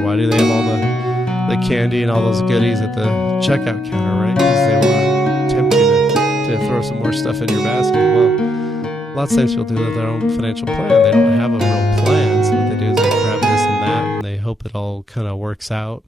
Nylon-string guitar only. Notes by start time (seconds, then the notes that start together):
Already playing: D#3 D#4
0.37 A#3
0.82 B2
1.27 F#3
1.71 B3
2.15 F#3
2.59 B3
3.04 F#3
3.48 D#4
3.92 F#3
4.36 C#3
4.81 G#3
5.26 D#4
5.70 G#3
6.15 D#4
6.61 G#3
7.04 D#4
7.49 G#3
7.94 D#3
8.38 A#3
8.84 D#3
9.30 A#3
9.76 D#3
10.21 A#3
10.67 D#3 A#4
10.90 C#5
11.12 A#3 D#5
11.59 G#2
12.05 D#3
12.52 B3
12.98 D#3
13.41 B3
13.86 D#3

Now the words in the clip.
Why do they have all the the candy and all those goodies at the checkout counter, right? Because they want to tempt you to to throw some more stuff in your basket. Well, lots of times people do their own financial plan. They don't have a real plan, so what they do is they grab this and that, and they hope it all kind of works out.